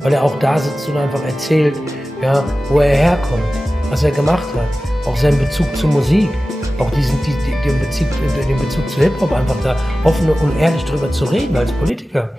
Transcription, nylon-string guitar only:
0.54 G3 A3 C4 E4 A4
0.96 G3 B3 C4 E4 A4
1.12 G3 B3 C4
1.16 E4 A4
2.32 G3 B3 D4 F#4 B4
2.45 A3 D4 F#4 B4
2.92 A3 D4 F#4 B4
3.35 A3 D4 F#4 B4
3.52 A3 D4 F#4 G4 E5
3.82 A3 D4 F#4 G4 B4
5.30 A3 D4 F#4 B4
5.72 A3 D4 F#4 B4
5.87 A3 F#4
5.92 G4 B4
7.07 A3 C4 G4 C5
7.67 A3 C4 E4 G4 B4
8.09 A3 C4 E4 G4 B4
8.26 A3 C4 E4 G4 D5
8.56 A3 C4 E4 G4 B4
10.05 A3 C4 E4 G4 B4
10.47 A3 C4 E4 G4 B4
10.62 A3 C4 E4
10.66 G4 B4
11.53 A3 C4 E4 G4 B4

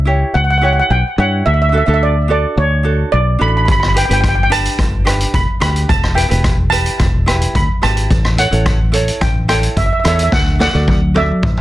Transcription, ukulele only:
0.05 E4 G4 C#5
0.61 E4 G4 C#5
1.18 E4 G4 C#5
1.72 D4 F#4 A4
1.86 D4 F#4 A4
2.28 D4 F#4 A4
2.83 D4 F#4 A4
3.39 D4 F#4 A4
3.94 D4 G4 B4
4.09 D4 G4 B4
4.50 D4 G4 B4
5.05 D4 G4 B4
5.60 D4 G4 B4
6.14 E4 G4 B4
6.28 E4 G4 B4
6.71 E4 G4 B4
7.26 E4 G4 B4
7.82 E4 G4 B4
8.37 E4 A4 C#5
8.51 E4 A4 C#5
8.92 E4 A4 C#5
9.48 E4 A4 C#5
10.04 E4 A4 C#5
10.59 F#4 A4 D5
10.73 F#4 A4 D5
11.14 F#4 A4 D5

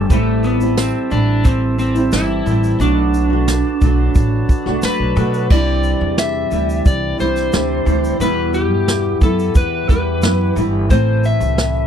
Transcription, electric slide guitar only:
Already playing: G3
0.12 A3
0.44 B3
0.78 C4
1.12 D4
1.45 C4
1.79 C4
2.13 E4
2.81 D4
4.85 B4
5.52 D5
6.19 E5
6.87 D5
7.20 C5
8.21 B4
8.54 G4
9.23 A4
9.57 B4
9.90 B4
10.91 C5
11.26 E5

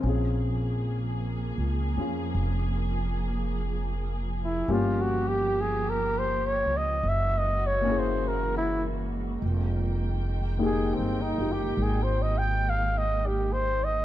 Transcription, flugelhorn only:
4.44 E4
4.72 F4
5.01 F#4
5.28 G4
5.61 G#4
5.90 A#4
6.19 C5
6.47 C#5
6.77 D#5
7.09 E5
7.38 D#5
7.67 C#5
7.99 C5
8.28 A#4
8.58 E4
10.65 G#4
10.94 C4
11.22 D#4
11.52 G4
11.83 G#4
12.03 C5
12.22 D#5
12.38 G5
12.70 F5
12.98 D#5
13.26 G4
13.53 C5
13.84 D#5

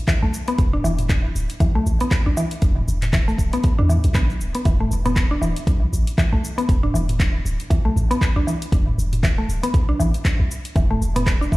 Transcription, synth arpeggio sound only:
0.08 E3
0.23 A3
0.48 B3
0.73 D4
0.84 E3
1.60 E3
1.75 A3
2.01 B3
2.26 D4
2.37 E3
3.13 E3
3.28 A3
3.53 B3
3.79 D4
3.89 E3
4.15 B3
4.55 B3
4.66 E3
4.80 A3
5.06 B3
5.31 D4
5.42 E3
6.18 E3
6.33 A3
6.58 B3
6.83 D4
6.94 E3
7.70 E3
7.85 A3
8.11 B3
8.36 D4
8.47 E3
9.23 E3
9.38 A3
9.63 B3
9.89 D4
9.99 E3
10.76 E3
10.91 A3
11.16 B3
11.41 D4
11.52 E3

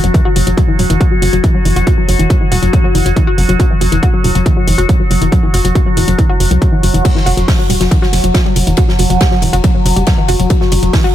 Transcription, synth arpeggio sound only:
0.04 F#3
0.14 E3
0.25 F#4
0.36 F#3
0.47 F#3
0.57 F#3
0.68 E3
0.79 F#3
0.90 E3
1.01 F#4
1.11 F#3
1.22 F#3
1.33 F#3
1.44 E3
1.55 F#3
1.65 E3
1.76 F#4
1.87 F#3
1.98 F#3
2.09 F#3
2.19 E3
2.30 F#3
2.41 E3
2.52 F#4
2.62 F#3
2.73 F#3
2.84 F#3
2.95 E3
3.06 F#3
3.16 E3
3.27 F#4
3.38 F#3
3.49 F#3
3.60 F#3
3.71 E3
3.81 F#3
3.92 E3
4.03 F#4
4.14 F#3
4.24 F#3
4.35 F#3
4.46 E3
4.57 F#3
4.67 E3
4.78 F#4
4.89 F#3
5.00 F#3
5.11 F#3
5.21 E3
5.32 F#3
5.43 E3
5.54 F#4
5.65 F#3
5.75 F#3
5.86 F#3
5.97 E3
6.08 F#3
6.19 E3
6.29 F#4
6.40 F#3
6.51 F#3
6.62 F#3
6.72 E3
6.83 F#3
6.94 E3
7.05 F#3
7.15 E3
7.26 F#4
7.37 F#3
7.48 F#3
7.59 F#3
7.70 G3
7.81 F#3
7.91 E3
8.02 F#4
8.13 F#3
8.24 F#3
8.35 F#3
8.45 G3
8.56 F#3
8.67 E3
8.77 F#4
8.88 F#3
8.99 F#3
9.10 F#3
9.21 G3
9.32 F#3
9.42 E3
9.53 F#4
9.64 F#3
9.75 F#3
9.85 F#3
9.96 G3
10.07 F#3
10.18 E3
10.29 F#4
10.40 F#3
10.50 F#3
10.61 F#3
10.72 G3
10.83 F#3
10.93 E3
11.04 F#4

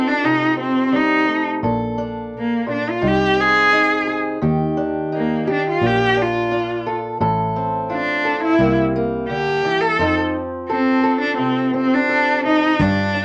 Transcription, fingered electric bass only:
Already playing: F2
1.63 A#1
3.03 C2
4.42 D#2
5.81 A#1
7.20 A1
8.59 C2
9.99 F2
12.79 G2

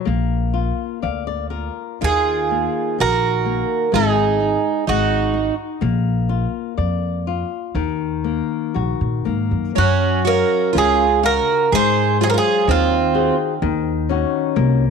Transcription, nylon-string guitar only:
0.05 A#3
0.54 F4
1.02 D5 F5
1.27 D5
1.50 F4 A#4
2.01 D#3
2.51 A#3
2.98 D#4
3.45 A#3
3.92 G#3
4.40 D#4
4.88 G#3
5.34 D#4
5.81 A#3
6.29 F4
6.77 D5
7.27 F4
7.75 D#3
8.24 A#3
8.74 F#4
9.25 A#3
9.75 F#3
10.26 C#4 A#4 F5
10.75 C#3
11.23 F#4 A#4 F5
11.72 G#3
12.20 F#3 G#4 C5
12.67 D#3
13.14 F#4 G#4 C5
13.62 D#3
14.09 C#4 D#4 F#4
14.56 A#3

